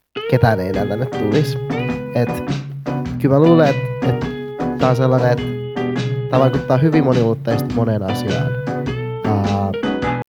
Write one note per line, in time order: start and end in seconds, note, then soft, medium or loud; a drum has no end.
0.17 0.75 A#4 medium
0.74 0.99 E1 medium
0.74 1.09 E2 medium
0.74 1.09 B2 medium
0.74 1.11 G#4 medium
0.74 kick loud
0.74 closed hi-hat medium
1.12 1.25 E1 medium
1.12 1.30 E2 medium
1.12 1.30 B2 medium
1.12 1.22 B3 medium
1.12 1.22 D4 medium
1.12 1.22 F#4 medium
1.12 1.33 G4 medium
1.12 1.23 G#4 medium
1.12 closed hi-hat medium
1.31 1.57 B1 medium
1.31 1.66 E2 medium
1.31 1.66 C#3 loud
1.31 1.69 G#4 medium
1.31 snare medium
1.31 closed hi-hat medium
1.70 1.83 B1 medium
1.70 1.88 E2 medium
1.70 1.88 C#3 medium
1.70 1.80 B3 medium
1.70 1.80 D4 medium
1.70 1.80 F#4 medium
1.70 1.81 G#4 medium
1.70 2.45 B4 medium
1.70 closed hi-hat medium
1.89 2.15 C#2 medium
1.89 2.24 E2 medium
1.89 2.24 B2 medium
1.89 kick medium
1.89 closed hi-hat medium
2.27 2.41 C#2 medium
2.27 2.45 E2 medium
2.27 2.45 B2 medium
2.27 2.38 B3 medium
2.27 2.38 D4 medium
2.27 2.38 F#4 medium
2.27 2.39 B4 medium
2.27 closed hi-hat medium
2.47 2.73 D2 medium
2.47 2.82 E2 medium
2.47 2.82 C#3 medium
2.47 kick medium
2.47 snare medium
2.47 closed hi-hat medium
2.86 2.99 D2 medium
2.86 3.04 E2 medium
2.86 3.04 C#3 medium
2.86 2.96 B3 medium
2.86 2.96 D4 medium
2.86 2.96 F#4 medium
2.86 2.97 B4 medium
2.86 closed hi-hat medium
3.05 3.31 E1 medium
3.05 3.40 E2 medium
3.05 3.40 B2 medium
3.05 kick loud
3.05 closed hi-hat medium
3.44 3.56 E1 medium
3.44 3.62 E2 medium
3.44 3.62 B2 medium
3.44 3.54 B3 medium
3.44 3.54 D4 medium
3.44 3.54 F#4 medium
3.44 3.54 G#4 medium
3.44 3.66 D5 medium
3.44 closed hi-hat medium
3.63 3.89 B1 medium
3.63 3.98 E2 medium
3.63 3.98 C#3 medium
3.63 4.05 B4 loud
3.63 snare medium
3.63 closed hi-hat medium
4.02 4.15 B1 medium
4.02 4.20 E2 medium
4.02 4.20 C#3 medium
4.02 4.12 B3 medium
4.02 4.12 D4 medium
4.02 4.12 F#4 medium
4.02 4.12 G#4 medium
4.02 4.22 A#4 medium
4.02 closed hi-hat medium
4.21 4.46 C#2 medium
4.21 4.57 E2 medium
4.21 4.57 B2 medium
4.21 4.77 G#4 medium
4.21 kick loud
4.21 snare soft
4.21 closed hi-hat medium
4.58 4.73 C#2 medium
4.58 4.78 E2 medium
4.58 4.78 B2 medium
4.58 4.69 B3 medium
4.58 4.69 D4 medium
4.58 4.70 F#4 medium
4.58 4.70 B4 medium
4.58 closed hi-hat soft
4.79 5.05 D2 medium
4.79 5.15 E2 medium
4.79 5.15 C#3 medium
4.79 5.38 A#4 medium
4.79 kick medium
4.79 snare medium
4.79 closed hi-hat medium
5.17 5.31 D2 medium
5.17 5.36 E2 medium
5.17 5.36 C#3 medium
5.17 5.27 B3 medium
5.17 5.28 D4 medium
5.17 5.28 F#4 medium
5.17 5.28 B4 medium
5.17 snare soft
5.17 closed hi-hat medium
5.37 5.63 E1 medium
5.37 5.73 E2 medium
5.37 5.73 B2 medium
5.37 5.77 G#4 medium
5.37 kick loud
5.37 closed hi-hat medium
5.75 5.89 E1 medium
5.75 5.94 E2 medium
5.75 5.94 B2 medium
5.75 5.86 B3 medium
5.75 5.86 D4 medium
5.75 5.86 F#4 medium
5.75 5.96 G4 medium
5.75 5.87 G#4 medium
5.75 closed hi-hat medium
5.95 6.21 B1 medium
5.95 6.31 E2 medium
5.95 6.31 C#3 medium
5.95 6.32 G#4 medium
5.95 snare medium
5.95 closed hi-hat medium
6.34 6.47 B1 medium
6.34 6.52 E2 medium
6.34 6.52 C#3 medium
6.34 6.44 B3 medium
6.34 6.45 D4 medium
6.34 6.44 F#4 medium
6.34 6.88 B4 medium
6.34 6.45 B4 medium
6.34 snare soft
6.34 closed hi-hat medium
6.54 6.79 C#2 medium
6.54 6.89 E2 medium
6.54 6.89 B2 medium
6.54 kick loud
6.54 snare soft
6.54 closed hi-hat medium
6.88 7.08 A4 medium
6.92 7.05 C#2 medium
6.92 7.10 E2 medium
6.92 7.11 B2 medium
6.92 7.02 B3 medium
6.92 7.02 D4 medium
6.92 7.02 F#4 medium
6.92 7.03 B4 medium
6.92 closed hi-hat medium
7.12 7.37 D2 medium
7.12 7.47 E2 medium
7.12 7.48 C#3 medium
7.12 kick medium
7.12 snare loud
7.12 closed hi-hat medium
7.50 7.63 D2 medium
7.50 7.69 E2 medium
7.50 7.69 C#3 medium
7.50 7.60 B3 medium
7.50 7.60 D4 medium
7.50 7.61 F#4 medium
7.50 7.61 G#4 medium
7.50 closed hi-hat medium
7.70 7.95 E1 medium
7.70 8.05 E2 medium
7.70 8.05 B2 medium
7.70 kick loud
7.70 closed hi-hat medium
8.08 8.21 E1 medium
8.08 8.26 E2 medium
8.08 8.27 B2 medium
8.08 8.18 B3 medium
8.08 8.19 D4 medium
8.08 8.19 F#4 medium
8.08 8.19 B4 medium
8.08 8.29 D5 medium
8.08 closed hi-hat medium
8.27 8.53 B1 medium
8.27 8.62 E2 medium
8.27 8.63 C#3 medium
8.27 8.88 B4 medium
8.27 snare loud
8.27 closed hi-hat medium
8.67 8.80 A1 medium
8.67 8.85 E2 medium
8.67 8.85 C#3 medium
8.67 8.77 B3 medium
8.67 8.77 D4 medium
8.67 8.77 F#4 medium
8.67 8.77 G#4 medium
8.67 closed hi-hat medium
8.86 9.11 B1 medium
8.86 9.21 B2 medium
8.86 9.22 F#3 medium
8.86 9.73 A4 medium
8.86 kick loud
8.86 closed hi-hat medium
9.24 9.37 G#2 medium
9.24 9.42 B2 medium
9.24 9.42 F#3 medium
9.24 9.34 C#4 medium
9.24 9.35 D#4 medium
9.24 9.35 F#4 medium
9.24 9.35 A4 medium
9.24 closed hi-hat medium
9.44 9.69 A2 medium
9.44 9.79 B2 medium
9.44 9.79 G#3 medium
9.44 kick medium
9.44 snare loud
9.44 closed hi-hat medium
9.74 9.83 A#4 medium
9.83 9.96 F#2 medium
9.83 10.00 B2 medium
9.83 10.01 G#3 medium
9.83 9.92 C#4 medium
9.83 9.93 D#4 medium
9.83 9.93 F#4 medium
9.83 9.93 G#4 medium
9.83 10.22 B4 medium
9.83 snare soft
9.83 closed hi-hat medium
10.02 10.22 E1 medium
10.02 10.22 E3 medium
10.02 10.22 B3 medium
10.02 10.22 D4 medium
10.02 10.22 G#4 medium
10.02 kick loud
10.02 closed hi-hat medium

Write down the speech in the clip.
ketään ei enää tänne tulisi. Et, kyllä mä luulen, että, että tämä on sellainen, että tämä vaikuttaa hyvin moniulotteisesti moneen asiaan. Uh,